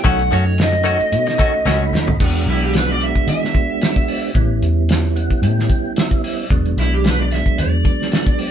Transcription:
0.04 B1 D#3 A3 C#4 D#4 F#4 F#5, kick, closed hi-hat
0.19 closed hi-hat
0.31 F#2 D#3 A3 C#4 F#4 C#5, closed hi-hat
0.46 muted clean electric guitar stroke
0.58 D#5, muted clean electric guitar stroke, snare, closed hi-hat
0.72 muted clean electric guitar stroke, closed hi-hat
0.84 D#3 A3 C#4 F#4, closed hi-hat
1.00 muted fingered electric bass stroke, muted clean electric guitar stroke, closed hi-hat
1.12 B2, closed hi-hat
1.27 muted clean electric guitar stroke, snare, closed hi-hat
1.38 D#3 A3 C#4 F#4, kick, closed hi-hat
1.54 muted clean electric guitar stroke
1.65 C#2 D#3 A3 C#4 F#4 B5, snare
1.92 D#2, muted clean electric guitar stroke, snare
2.07 muted clean electric guitar stroke, floor tom
2.20 E2 G#3 B3 D4 F#4, kick, crash
2.35 closed hi-hat
2.46 B1, closed hi-hat
2.50 E4
2.63 G4
2.74 B4, snare, closed hi-hat
2.91 D5
3.01 E5, closed hi-hat
3.16 kick
3.27 E3 E5, closed hi-hat
3.44 snare
3.55 kick, closed hi-hat
3.82 snare, closed hi-hat
3.96 kick
4.08 open hi-hat
4.34 A1 G3 B3 C#4 E4, kick, closed hi-hat
4.62 E2, closed hi-hat
4.89 snare, closed hi-hat
5.16 F#5, closed hi-hat
5.30 muted fingered electric bass stroke, kick, closed hi-hat
5.42 A2 G5, closed hi-hat
5.60 snare
5.70 kick, closed hi-hat
5.96 E5, snare, closed hi-hat
6.11 kick, closed hi-hat
6.24 E5, open hi-hat
6.50 E1 F#3 G#3 B3 D4, kick, closed hi-hat
6.65 closed hi-hat
6.77 B1 E4, snare, closed hi-hat
6.94 G4
7.04 B4, snare, closed hi-hat
7.21 D5
7.32 E5, snare, closed hi-hat
7.46 muted fingered electric bass stroke, kick
7.58 E2 D5, closed hi-hat
7.85 kick, closed hi-hat
8.02 snare
8.12 snare, closed hi-hat
8.27 kick
8.39 open hi-hat

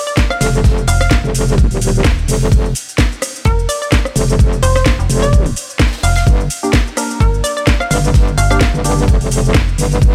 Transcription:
0.07 D5, shaker
0.17 kick, snare, ride, shaker
0.30 F5, cross-stick, shaker
0.41 F1 F5, snare, open hi-hat, ride, shaker
0.53 ride, shaker
0.64 F1, kick, snare, ride, shaker
0.78 shaker
0.87 F1 F5, open hi-hat, ride, shaker
1.01 F5, cross-stick, snare, shaker
1.11 kick, snare, ride, shaker
1.24 F1, shaker
1.35 open hi-hat, ride, shaker
1.48 snare, shaker
1.58 kick, ride, shaker
1.71 D#1, open hi-hat, shaker
1.81 open hi-hat, ride, shaker
1.95 shaker
2.04 D#1, kick, snare, ride, shaker
2.18 shaker
2.28 F1, open hi-hat, shaker
2.41 ride, shaker
2.52 F1, kick, ride, shaker
2.65 shaker
2.75 open hi-hat, ride, shaker
2.89 shaker
2.98 kick, snare, ride, shaker
3.12 shaker
3.22 cross-stick, open hi-hat, ride, shaker
3.36 shaker
3.45 F1 A#4, kick, ride, shaker
3.59 shaker
3.69 D5, open hi-hat, ride, shaker
3.82 D5, shaker
3.92 kick, snare, ride, shaker
4.05 cross-stick, shaker
4.15 F1, open hi-hat, ride, shaker
4.28 ride, shaker
4.39 F1, kick, ride, shaker
4.53 shaker
4.63 F1 C5, open hi-hat, ride, shaker
4.75 C5, cross-stick, snare, shaker
4.86 kick, snare, ride, shaker
4.99 F1, shaker
5.10 F1, open hi-hat, ride, shaker
5.22 D5, snare, shaker
5.33 kick, ride, shaker
5.46 open hi-hat, shaker
5.56 open hi-hat, ride, shaker
5.70 shaker
5.79 kick, snare, ride, shaker
5.87 snare, ride
5.92 snare, ride, shaker
5.98 snare, ride
6.03 F1 F5, open hi-hat, shaker
6.15 F5, snare, ride, shaker
6.27 G1, kick, ride, shaker
6.40 shaker
6.50 open hi-hat, ride, shaker
6.63 A#3 D4 G4, shaker
6.73 kick, snare, ride, shaker
6.87 shaker
6.97 A#3 D4 A#4, cross-stick, open hi-hat, ride, shaker
7.11 shaker
7.20 G1 A#4, kick, ride, shaker
7.34 shaker
7.44 D5, open hi-hat, ride, shaker
7.57 D5, shaker
7.67 kick, snare, ride, shaker
7.80 F5, cross-stick, shaker
7.90 G1 F5, snare, open hi-hat, ride, shaker
8.04 ride, shaker
8.14 G1, kick, snare, ride, shaker
8.28 shaker
8.38 G1 F5, open hi-hat, ride, shaker
8.50 A#3 D4 G4 F5, cross-stick, snare, shaker
8.61 kick, snare, ride, shaker
8.74 G1, shaker
8.84 A#3 D4 G4, open hi-hat, ride, shaker
8.98 snare, shaker
9.08 kick, ride, shaker
9.21 F1, open hi-hat, shaker
9.31 open hi-hat, ride, shaker
9.45 shaker
9.54 F1, kick, snare, ride, shaker
9.68 shaker
9.78 G1, open hi-hat, shaker
9.91 ride, shaker
10.02 G1, kick, ride, shaker

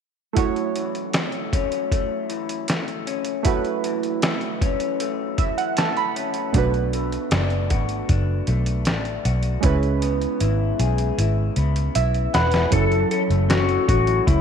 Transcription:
0.33 F#2 A3 E4 F#4, kick, closed hi-hat
0.38 C#5
0.56 closed hi-hat
0.76 E3, closed hi-hat
0.95 closed hi-hat
1.13 A3, snare, closed hi-hat
1.32 closed hi-hat
1.53 C#4, kick, closed hi-hat
1.72 closed hi-hat
1.92 A3, kick, closed hi-hat
2.29 E3, closed hi-hat
2.49 closed hi-hat
2.68 A3, snare, closed hi-hat
2.88 closed hi-hat
3.07 C#4, closed hi-hat
3.25 closed hi-hat
3.43 F#2 A3 E4 F#4, kick, closed hi-hat
3.48 B4
3.65 closed hi-hat
3.84 E3, closed hi-hat
4.03 closed hi-hat
4.22 A3, snare, closed hi-hat
4.41 closed hi-hat
4.62 C#4, kick, closed hi-hat
4.80 closed hi-hat
5.00 A3, closed hi-hat
5.38 E3 E5, kick, closed hi-hat
5.58 F#5, closed hi-hat
5.77 A3 A5, snare, closed hi-hat
5.97 B5, closed hi-hat
6.16 C#4, closed hi-hat
6.34 closed hi-hat
6.53 B1 B2 A3 D4 F#4, kick, closed hi-hat
6.58 B4
6.74 closed hi-hat
6.93 A3, closed hi-hat
7.12 closed hi-hat
7.31 F#1 D4, snare, closed hi-hat
7.50 closed hi-hat
7.70 G#1 F#4, kick, closed hi-hat
7.89 closed hi-hat
8.09 F#1 D4, kick, closed hi-hat
8.47 B1 A3, closed hi-hat
8.66 closed hi-hat
8.85 A1 D4, snare, closed hi-hat
9.05 closed hi-hat
9.25 B1 F#4, closed hi-hat
9.43 closed hi-hat
9.61 C#2 C#3 G#3 C#4 E4, kick, closed hi-hat
9.66 B4
9.83 closed hi-hat
10.02 B3, closed hi-hat
10.22 closed hi-hat
10.40 G#1 E4, closed hi-hat
10.79 B1 G#4, closed hi-hat
10.98 closed hi-hat
11.18 G#1 E4, closed hi-hat
11.56 C#2 B3, closed hi-hat
11.76 closed hi-hat
11.95 B1 E4 E5, closed hi-hat
12.14 closed hi-hat
12.34 E1 F#4 B4 F#5, snare, closed hi-hat
12.52 G#4, snare, closed hi-hat
12.71 F#1 F#2 F#3 C#4 E4 A4, kick, closed hi-hat
12.75 A4
12.92 E3, closed hi-hat
13.11 C#4 A4, closed hi-hat
13.30 F#1 A3, closed hi-hat
13.49 C#4 F#4, snare, closed hi-hat
13.69 A3, closed hi-hat
13.88 A1 C#4 F#4, kick, closed hi-hat
14.07 E3, closed hi-hat
14.26 C#2 F#2 E4, kick, closed hi-hat

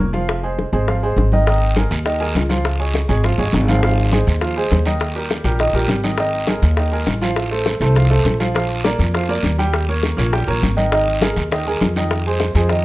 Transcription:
0.00 F1
0.13 F3 F4 F5, high bongo, high conga
0.29 high bongo, high conga
0.43 G#3 G#4 C5, high conga
0.58 high bongo, high conga
0.73 G#1 G#3 G#4 C5, high bongo, high conga
0.88 F3 F4 F5, high bongo, high conga
1.03 G#3 G#4 C5, high bongo, high conga
1.16 G#1, high bongo, low bongo, high conga
1.32 D#3 D#4 D#5, high bongo, high conga
1.47 D#3 D#4 D#5, high bongo, high conga, long guiro
1.62 high conga
1.76 G#3 G#4 A#4, high bongo, high conga, short guiro
1.91 D#2, high bongo, high conga, short guiro
2.05 D#3 D#4 D#5, high bongo, high conga, long guiro
2.20 G#3 G#4 A#4, high bongo, high conga
2.35 C#2, high bongo, low bongo, high conga, short guiro
2.49 F3 F4 F5, high bongo, high conga, short guiro
2.65 high bongo, high conga, long guiro
2.79 G#3 G#4 C#5, high conga
2.94 high bongo, high conga, short guiro
3.08 G#1 G#3 G#4 C#5, high bongo, high conga, short guiro
3.24 F3 F4 F5, high bongo, high conga, long guiro
3.38 G1 G#3 G#4 C#5, high bongo, high conga
3.53 G#1, high bongo, low bongo, high conga, short guiro
3.68 F3 F4 F5, high bongo, high conga, short guiro
3.83 F3 F4 F5, high bongo, high conga, long guiro
3.98 high conga
4.12 G#3 G#4 C5, high bongo, high conga, short guiro
4.27 D#2, high bongo, high conga, short guiro
4.41 F3 F4 F5, high bongo, high conga, long guiro
4.56 G#3 G#4 C5, high bongo, high conga
4.71 D#2, high bongo, low bongo, high conga, short guiro
4.86 D#3 D#4 D#5, high bongo, high conga, short guiro
5.00 high bongo, high conga, long guiro
5.16 G3 G4 A#4, high conga
5.30 high bongo, high conga, short guiro
5.44 A#1 G3 G4 A#4, high bongo, high conga, short guiro
5.59 D#3 D#4 D#5, high bongo, high conga, long guiro
5.73 A#1 G3 G4 A#4, high bongo, high conga
5.88 G#1, high bongo, low bongo, high conga, short guiro
6.04 D#3 D#4 D#5, high bongo, high conga, short guiro
6.18 D#3 D#4 D#5, high bongo, high conga, long guiro
6.33 high conga
6.47 G#3 G#4 A#4, high bongo, high conga, short guiro
6.62 D#2, high bongo, high conga, short guiro
6.77 D#3 D#4 D#5, high bongo, high conga, long guiro
6.92 G#3 G#4 A#4, high bongo, high conga
7.07 A1, high bongo, low bongo, high conga, short guiro
7.21 F3 F4 F5, high bongo, high conga, short guiro
7.36 high bongo, high conga, long guiro
7.51 A3 A4 C5, high conga
7.66 high bongo, high conga, short guiro
7.81 C2 A3 A4 C5, high bongo, high conga, short guiro
7.96 F3 F4 F5, high bongo, high conga, long guiro
8.10 A3 A4 C5, high bongo, high conga
8.25 A#1, high bongo, low bongo, high conga, short guiro
8.40 F3 F4 F5, high bongo, high conga, short guiro
8.54 F3 F4 F5, high bongo, high conga, long guiro
8.70 high conga
8.84 A#3 A#4 D5, high bongo, high conga, short guiro
8.99 F2, high bongo, high conga, short guiro
9.14 F3 F4 F5, high bongo, high conga, long guiro
9.29 A#3 A#4 D5, high bongo, high conga
9.43 D#2, high bongo, low bongo, high conga, short guiro
9.58 G3 G4 G5, high bongo, high conga, short guiro
9.74 high bongo, high conga, long guiro
9.88 A#3 A#4 C#5, high conga
10.03 high bongo, high conga, short guiro
10.17 A#1 A#3 A#4 C#5, high bongo, high conga, short guiro
10.32 G3 G4 G5, high bongo, high conga, long guiro
10.47 A#1 A#3 A#4 C#5, high bongo, high conga
10.62 G#1, high bongo, low bongo, high conga, short guiro
10.77 D#3 D#4 D#5, high bongo, high conga, short guiro
10.92 D#3 D#4 D#5, high bongo, high conga, long guiro
11.07 high conga
11.21 G#3 G#4 A#4, high bongo, high conga, short guiro
11.36 D#2, high bongo, high conga, short guiro
11.51 D#3 D#4 D#5, high bongo, high conga, low conga, long guiro
11.66 G#3 G#4 A#4, high bongo, high conga, low conga
11.81 F2, high bongo, low bongo, high conga, short guiro
11.96 D#3 D#4 D#5, high bongo, high conga, short guiro
12.11 high bongo, high conga, long guiro
12.26 G#3 G#4 C5, high conga
12.40 high bongo, high conga, short guiro
12.55 F2 G#3 G#4 C5, high bongo, high conga, short guiro
12.69 D#3 D#4 D#5, high bongo, high conga, long guiro

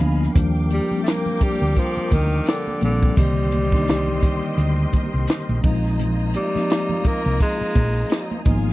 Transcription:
Already playing: F3 D#4 D#5 F5 G#5 B5
0.00 D2 F3 A#3 B3 D4 F5, closed hi-hat, low conga, triangle
0.21 snare, muted triangle
0.35 D#2 F3 G3 A#3 D4 G4 A#4 G5 D6, kick, closed hi-hat, muted conga, low conga, muted triangle
0.57 muted triangle
0.71 G3, closed hi-hat, high conga, triangle
0.90 F3 G3 A#3 C4, muted fingered electric bass stroke, muted triangle
0.98 D4
1.03 A3, closed hi-hat, muted conga, muted triangle
1.08 A#3, snare
1.26 high conga, low conga, muted triangle
1.41 G3, muted fingered electric bass stroke, kick, closed hi-hat, muted conga, high conga, triangle
1.62 D2, muted triangle
1.76 F3, kick, closed hi-hat, muted conga, muted triangle
1.97 muted fingered electric bass stroke, muted triangle
2.11 D2 D#3, kick, closed hi-hat, high conga, triangle
2.32 muted triangle
2.46 D3, snare, closed hi-hat, muted triangle
2.67 high conga, muted triangle
2.81 A#1 D3 F3 G3 A#3 C4, closed hi-hat, muted conga, low conga, triangle
3.01 kick, muted triangle
3.16 C2 D3 D#3 G3 A#3 C4 G4 A#4 C5 D#5 C6, kick, closed hi-hat, muted conga, low conga, muted triangle
3.37 muted triangle
3.52 closed hi-hat, high conga, triangle
3.72 D#3 G3 A#3 D4, kick, snare, muted triangle
3.80 D#4
3.87 snare, closed hi-hat, muted conga, muted triangle
4.07 high conga, low conga, muted triangle
4.22 kick, closed hi-hat, high conga, triangle
4.43 muted triangle
4.58 D2, closed hi-hat, muted conga, muted triangle
4.78 muted triangle
4.93 kick, closed hi-hat, muted conga, high conga, triangle
5.14 C2, muted triangle
5.27 snare, closed hi-hat, muted triangle
5.49 A#1, high conga, muted triangle
5.63 A#1 F3 G#3 A#3 C4 D#4 F4 C5 D#5 G#5 A#5, kick, open hi-hat, muted conga, low conga, triangle
5.84 snare, muted triangle
5.99 closed hi-hat, low conga, muted triangle
6.20 muted triangle
6.34 G3, closed hi-hat, high conga, triangle
6.55 F3 A#3 C4 D#4, muted fingered electric bass stroke, snare, muted triangle
6.70 snare, closed hi-hat, muted triangle
6.89 high conga, low conga, muted triangle
7.05 A#3, muted fingered electric bass stroke, kick, closed hi-hat, high conga, triangle
7.26 C2, muted triangle
7.40 G#3, kick, closed hi-hat, muted conga, muted triangle
7.61 muted fingered electric bass stroke, muted triangle
7.75 A#1, kick, closed hi-hat, muted conga, high conga, triangle
7.96 muted triangle
8.10 snare, closed hi-hat, muted conga, muted triangle
8.31 high conga, muted triangle
8.45 G#1 F3 G#3 A#3 B3 D#4 F4 G#4 D#5 F5 G#5, kick, closed hi-hat, low conga, triangle
8.66 snare, muted triangle

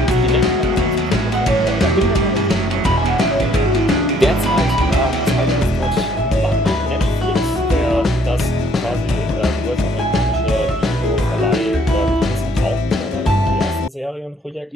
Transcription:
0.08 B1 B2 D#3 F#3 A3 B3 F#4, kick, ride
0.28 B2 F#3 A3 B3 F#4, ride
0.42 D#2 B2 D#3 G#3 A3 B3 F#4, snare, ride
0.62 E2 B2 G#3 A3 B3 F#4, kick, ride
0.76 D#2 B2 D#3 F#3 A3 B3 F#4, kick, ride
0.97 B2 F#3 A3 B3 F#4, ride
1.11 A1 B2 D#3 G#3 A3 B3 F#4, snare, ride
1.32 B2 G#3 A3 B3 F#4 F#5, ride
1.46 A1 A2 E3 G3 C#4 E4 C#5, kick, ride
1.66 A2 E3 G3 C#4 E4 B4, ride
1.81 E2 A2 E3 F#3 G3 C#4 E4 G4, snare, ride
2.01 F#2 A2 F#3 G3 C#4 E4, kick, ride
2.15 G2 A2 E3 G3 C#4 E4, kick, ride
2.35 A2 E3 G3 C#4 E4, ride
2.49 F#1 A2 E3 F#3 G3 C#4 E4, snare, ride
2.70 A2 F#3 G3 C#4 E4, ride
2.84 E1 E2 B2 E3 G#3 D4 E4 B5, kick, ride
2.97 G#5
3.04 E2 B2 E3 G#3 D4 E4 F#5, ride
3.18 G#1 E2 C#3 E3 G#3 D4 E4 E5, snare, ride
3.31 C#5
3.40 A1 E2 C#3 E3 G#3 D4 E4 B4, kick, ride
3.54 G#1 E2 B2 E3 G#3 D4 E4 G#4, kick, ride
3.65 F#4
3.74 E2 B2 E3 G#3 D4 E4, ride
3.88 D2 E2 C#3 E3 G#3 D4 E4, snare, ride
4.09 E2 C#3 E3 G#3 D4 E4, ride
4.22 G#1 E2 B2 E3 G#3 D4 E4, kick, ride
4.43 E2 B2 E3 G#3 D4 E4 B5, ride
4.58 B1 E2 C#3 E3 G#3 D4 E4 G5, snare, ride
4.70 B5
4.78 C#2 E2 C#3 E3 G#3 D4 E4 G5, kick, ride
4.92 D2 E2 B2 E3 G#3 D4 E4 E5, kick, ride
5.04 G5
5.12 E2 B2 E3 G#3 D4 E4, ride
5.17 E5
5.27 B1 E2 C#3 E3 G#3 D4 E4 D5, snare, ride
5.38 D5
5.47 E2 C#3 E3 G#3 D4 E4, snare
5.61 E1 E2 B2 E3 G#3 D4 E4, kick, open hi-hat
5.82 E3 G#3 D4 E4 G#5
5.96 G#1 E3 G#3 D4 E4, snare, open hi-hat
6.17 A1 E3 G#3 D4 E4 E5
6.31 G#1 E2 B2 E3 G#3 D4 E4 C#5, kick, open hi-hat
6.51 E3 G#3 D4 E4 E5, kick
6.65 D2 E3 G#3 D4 E4 B4, snare, open hi-hat
6.86 E3 G#3 D4 E4 G#4
7.00 G#1 E2 B2 E3 G#3 D4 E4 B4, kick, open hi-hat
7.20 E3 G#3 D4 E4 F#4
7.34 B1 E3 G#3 D4 E4, snare, open hi-hat
7.55 C#2 E3 G#3 D4 E4 F#4
7.70 D2 E2 B2 E3 G#3 D4 E4, kick, open hi-hat
7.90 E3 G#3 D4 E4, kick
8.04 B1 E3 G#3 D4 E4, snare, open hi-hat
8.24 E3 G#3 D4 E4
8.39 E1 E2 B2 E3 G#3 D4 E4, kick, open hi-hat
8.59 E3 G#3 D4 E4
8.74 G#1 E3 G#3 D4 E4, snare, open hi-hat
8.94 A1 E3 G#3 D4 E4
9.09 G#1 E2 B2 E3 G#3 D4 E4, kick, open hi-hat
9.29 E3 G#3 D4 E4, kick
9.43 D2 E3 G#3 D4 E4, snare, open hi-hat
9.64 E3 G#3 D4 E4
9.78 G#1 E2 B2 E3 G#3 D4 E4, kick, open hi-hat
9.98 E3 G#3 D4 E4 G#5
10.13 B1 E3 G#3 D4 E4, snare, open hi-hat
10.34 C#2 E3 G#3 D4 E4 E5
10.48 D2 E2 B2 E3 G#3 D4 E4 C#5, kick, open hi-hat
10.68 E3 G#3 D4 E4 E5, kick
10.83 B1 E3 G#3 D4 E4 B4, snare, open hi-hat
11.03 E3 G#3 D4 E4 G#4
11.18 A1 A2 E3 G3 C#4 E4 B4, kick, open hi-hat
11.38 G3 C#4 E4 F#4
11.52 C#2 E3 G3 C#4 E4, snare, open hi-hat
11.73 D2 G3 C#4 E4 F#4
11.87 C#2 A2 E3 G3 C#4 E4, kick, open hi-hat
12.08 G3 C#4 E4, kick
12.22 G1 E3 G3 C#4 E4, snare, open hi-hat
12.42 G3 C#4 E4
12.56 A1 A2 E3 G3 C4 E4, kick, open hi-hat
12.77 G3 C4 E4
12.91 E2 E3 G3 C4 E4, snare, open hi-hat
13.11 F#2 G3 C4 E4
13.26 G2 A2 E3 G3 C4 E4 A5, kick, open hi-hat
13.45 G3 C4 E4, kick
13.60 E2 E3 G3 C4 E4, snare, open hi-hat
13.81 G3 C4 E4

